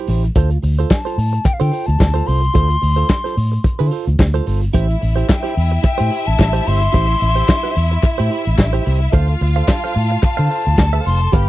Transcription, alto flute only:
0.92 A5
1.46 G5
1.53 F5
1.61 G5
1.86 A5
2.27 C6
5.31 G5
5.85 G5
6.27 A5
6.67 C6
9.70 A5
9.97 A5
10.23 A5
11.06 C6
11.33 B5

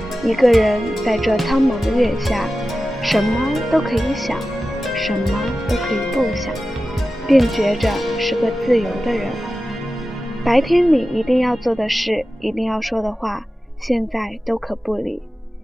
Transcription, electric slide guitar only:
0.55 G#4
2.27 C#5
3.14 C5
3.56 A#4
3.99 C#5
4.86 C5
5.29 A#4
5.36 C5
5.43 A#4
5.73 C5
6.56 A#4
7.43 A#4
7.85 A#4

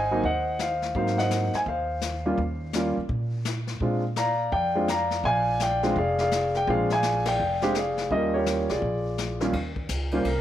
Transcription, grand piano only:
Already playing: C5 D#5 F#5 G#5
0.11 F#3 A#3 C4 D#4
0.25 C5 D#5 F#5
0.61 C5 F5
0.96 F#3 A#3 C4 D#4 C5 F5
1.18 C5 D#5 F#5
1.55 G#5
1.68 C5 F5
2.26 G3 A#3 C#4 F4
2.75 G3 A#3 C#4 F4
3.82 G#3 C4 D4 F4
4.17 D5 F5 A#5
4.52 D5 G5
4.75 G#3 C4 D4 F4
4.90 D5 F5 A#5
5.25 D5 F5 G#5
5.62 D5 G5
5.83 G#3 C4 D4 F4
5.98 G#4 D5 F5
6.21 G#4 D5 F5
6.57 G5
6.68 G#3 C4 D4 F4 G#4 D5 F5
6.92 D5 F5 G#5
7.28 D5 G5
7.62 G#3 C4 D4 G4 F5
7.76 G#4 D5 F5
8.11 G3 A#3 C#4 F4 G4 A#4 D#5
8.34 G4 A#4 C#5
8.70 F4 G#4 D5
9.41 D#2 G3 A#3 C#4 F4
10.13 G3 A#3 C#4 F4 C5
10.28 A#4

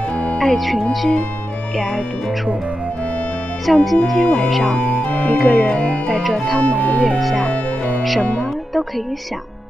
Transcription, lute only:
0.04 B3 E4 B4
0.10 E2
0.45 F2
0.80 A2
1.16 G#2
1.52 A2
1.89 B2
2.21 A3 C4 C5
2.25 A2
2.62 F2
2.97 E2
3.32 F2
3.62 B3 D4 G4
3.66 G2
4.01 B2
4.31 C4 E4 G4
4.36 C3
4.71 B2
5.04 D3
5.39 C3
5.68 B3 F4 B4
5.72 D3
6.06 F3
6.36 C4 E4 A4
6.41 C3
7.77 A3 F#4 B4
7.82 B2

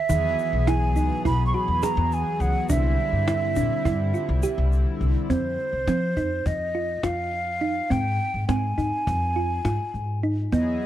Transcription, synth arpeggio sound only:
0.09 D#3
0.67 E4
0.96 D#4
1.25 E4
1.54 F#4
1.83 G#4
2.70 D4
3.28 E4
3.57 D4
3.85 E4
4.14 F4
4.43 G4
5.30 C4
5.88 C4
6.17 D#4
6.75 F4
7.04 F4
7.61 D#4
7.90 C4
8.49 C4
8.78 D#4
9.36 F4
9.65 F4
10.23 D#4
10.53 B3

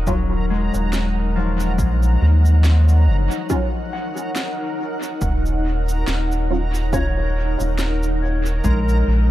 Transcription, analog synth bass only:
Already playing: D#1
0.74 D#1
1.78 A#1
2.22 D#2
3.07 F#1
5.22 D#1
6.08 D#1
7.60 D#1
8.64 A#1
9.07 A#1

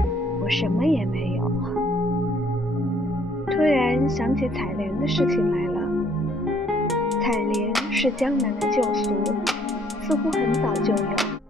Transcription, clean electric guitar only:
0.04 A#4
1.76 G#4
3.48 G4
5.18 F4
6.47 G4
6.68 G#4
6.90 A#4
8.62 G#4
10.33 G4

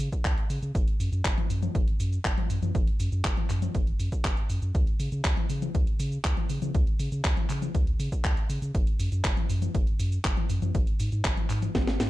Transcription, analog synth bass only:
0.25 C#2
0.50 C#3
0.63 C#3
0.75 F#1
1.00 F#2
1.12 F#2
1.25 F#1
1.50 F#2
1.75 F#1
2.00 F#2
2.25 F#1
2.50 F#2
2.62 F#2
2.75 F#1
3.00 F#2
3.12 F#2
3.25 F#1
3.50 F#2
3.75 F#1
4.00 F#2
4.25 F#1
4.50 F#2
4.62 F#2
4.75 C#2
5.00 C#3
5.12 C#3
5.25 C#2
5.50 C#3
5.75 C#2
6.00 C#3
6.25 C#2
6.50 C#3
6.62 C#3
6.75 C#2
7.00 C#3
7.12 C#3
7.25 C#2
7.50 C#3
7.75 C#2
8.00 C#3
8.25 C#2
8.50 C#3
8.62 C#3
8.75 F#1
9.00 F#2
9.12 F#2
9.25 F#1
9.50 F#2
9.75 F#1
10.00 F#2
10.25 F#1
10.50 F#2
10.62 F#2
10.75 G#1
11.00 G#2
11.12 G#2
11.25 G#1
11.50 G#2
11.75 G#1
12.00 G#2

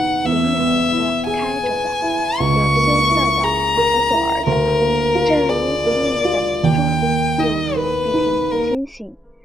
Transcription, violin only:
Already playing: F#5
0.26 E5
1.27 G#5
2.39 C#6
3.44 A#5
4.46 A#4
5.49 D5
6.64 G5
7.39 D#5
7.76 B4
8.51 A#4

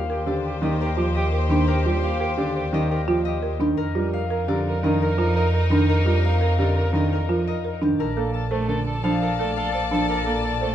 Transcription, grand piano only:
0.26 D3
0.62 D#3
0.97 F3
1.49 D#3
1.85 G3
2.38 D3
2.73 D#3
3.07 F3
3.59 D#3
3.95 G3
4.48 D3
4.83 D#3
5.18 F3
5.70 D#3
6.05 G3
6.58 D3
6.93 D#3
7.28 F3
7.82 D#3
8.16 A#3
8.51 A3
8.68 D3
9.04 F3
9.39 A3
9.91 F3
10.27 A#3
10.62 A3

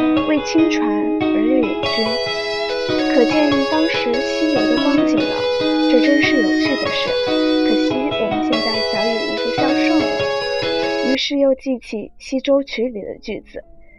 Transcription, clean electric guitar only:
Already playing: B3 D#4
0.17 G#4 C#5
0.37 G#4 B4
0.58 D#4 G#4
1.21 D#4 F#4
1.63 E4 G#4
1.83 G#4 C#5
2.06 G#4 B4
2.26 E4 G#4
2.89 D#4 F#4
3.31 E4 G#4
3.52 G#4 C#5
3.73 G#4 B4
3.94 E4 G#4
4.56 D#4 F#4
4.77 C#4 E4
4.98 B3 D#4
5.17 G#4 C#5
5.39 G#4 B4
5.60 D#4 G#4
6.23 D#4 F#4
6.65 E4 G#4
6.86 G#4 C#5
7.08 G#4 B4
7.27 D#4 F#4
7.90 E4 G#4
8.11 B3 E4
8.31 D#4 F#4
8.53 G#4 C#5
8.74 G#4 B4
8.96 E4 G#4
9.58 D#4 F#4
10.00 E4 G#4
10.20 G#4 C#5
10.42 G#4 B4
10.62 E4 G#4

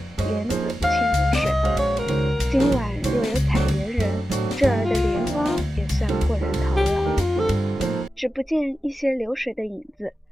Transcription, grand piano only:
0.18 G#3 C#4 F#4 C5 D#5
0.49 F3 A#3 D#4 G#4 C5
0.81 D#3 G#3 C#4 F#4 C5
1.63 G#3 C#4 F#4 C5 F5
2.08 D#3 G#3 C#4 F#4 C5
2.59 F3 A#3 D#4 G#4 A#4
3.03 D#3 G#3 C#4 F#4 C5
3.54 F#3 A3 C4 D4 F#4
3.99 F#3 A3 C4 D4 A4
4.30 F#3 A3 C4 D4 F#4
4.62 C3 F3 A#3 D#4 G4
5.14 C3 F3 A#3 D#4 G4
6.08 D3 G3 C4 F4 A4
6.41 D3 G3 C4 F4 A4
7.04 D#3 A3 D4 G4 A#4
7.36 D3 G3 C4 F4 A4
7.80 F3 A#3 D#4 A4 C5

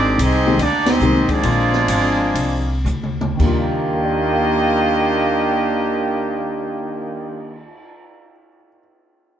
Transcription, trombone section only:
Already playing: D#3 G#3 D4
0.19 G#3 C4 D#4
0.60 D4
0.87 G#3 C4 D#4
1.30 F3 G#3 D4
3.40 D#3 A#3 D4 G4

